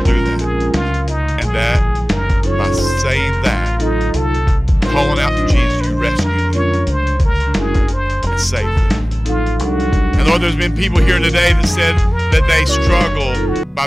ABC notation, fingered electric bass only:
X:1
M:4/4
L:1/16
Q:"Swing 16ths" 1/4=88
K:Bbm
V:1 name="Fingered electric bass" clef=bass
B,,,4 D,,4 B,,,4 G,,,4 | F,,,4 =A,,,4 C,,4 A,,,4 | B,,,4 F,,4 D,,4 G,,,4 | F,,,4 =A,,,4 C,,4 A,,,4 |
B,,,3 z F,,4 D,,3 z G,,,3 z |]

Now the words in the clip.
do that. And that, by saying that, calling out to Jesus, you rescue them and save them. And Lord, there's been people here today that said that they struggle by